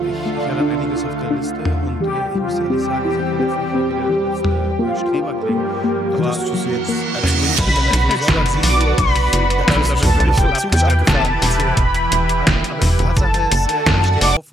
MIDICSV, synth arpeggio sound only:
0, 0, Header, 1, 2, 480
1, 0, Start_track
1, 0, Tempo, 697674
1, 1378, Time_signature, 4, 2, 24, 8
1, 9885, End_track
2, 0, Start_track
2, 0, Title_t, "Synth arpeggio sound"
2, 0, Program_c, 0, 84
2, 0, Note_on_c, 0, 53, 80
2, 76, Note_off_c, 0, 53, 0
2, 176, Note_on_c, 0, 57, 71
2, 260, Note_off_c, 0, 57, 0
2, 416, Note_on_c, 0, 62, 102
2, 500, Note_off_c, 0, 62, 0
2, 659, Note_on_c, 0, 65, 74
2, 796, Note_off_c, 0, 65, 0
2, 898, Note_on_c, 0, 62, 96
2, 981, Note_off_c, 0, 62, 0
2, 1138, Note_on_c, 0, 62, 71
2, 1345, Note_off_c, 0, 62, 0
2, 1378, Note_on_c, 0, 52, 81
2, 1516, Note_off_c, 0, 52, 0
2, 1618, Note_on_c, 0, 55, 75
2, 1701, Note_off_c, 0, 55, 0
2, 1857, Note_on_c, 0, 60, 99
2, 1941, Note_off_c, 0, 60, 0
2, 2097, Note_on_c, 0, 64, 75
2, 2235, Note_off_c, 0, 64, 0
2, 2337, Note_on_c, 0, 60, 97
2, 2420, Note_off_c, 0, 60, 0
2, 2576, Note_on_c, 0, 60, 73
2, 2784, Note_off_c, 0, 60, 0
2, 2817, Note_on_c, 0, 52, 73
2, 2955, Note_off_c, 0, 52, 0
2, 3057, Note_on_c, 0, 55, 70
2, 3141, Note_off_c, 0, 55, 0
2, 3297, Note_on_c, 0, 58, 94
2, 3380, Note_off_c, 0, 58, 0
2, 3538, Note_on_c, 0, 62, 74
2, 3676, Note_off_c, 0, 62, 0
2, 3778, Note_on_c, 0, 58, 99
2, 3861, Note_off_c, 0, 58, 0
2, 4017, Note_on_c, 0, 58, 72
2, 4225, Note_off_c, 0, 58, 0
2, 4258, Note_on_c, 0, 52, 82
2, 4396, Note_off_c, 0, 52, 0
2, 4498, Note_on_c, 0, 54, 72
2, 4581, Note_off_c, 0, 54, 0
2, 4737, Note_on_c, 0, 58, 96
2, 4820, Note_off_c, 0, 58, 0
2, 4978, Note_on_c, 0, 61, 73
2, 5116, Note_off_c, 0, 61, 0
2, 9885, End_track
0, 0, End_of_file